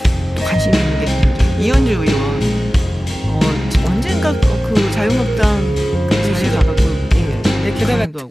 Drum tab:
HH |x-x-x-x-x-x-x-x-|x-x-x-x-x-x-x-x-|x-x-x-x-x-x-x-x-|
SD |----o-------o---|----o-------o---|----o-------o---|
BD |o------oo-o-----|o-----o---o-----|o------oo-o-----|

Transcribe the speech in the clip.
또 관심이 있는 게 개인적으로 이현주 의원 어 언젠가 그 자유한국당 그 네, 자리에 가갖고 예. 네, 게다가 강행도 하고.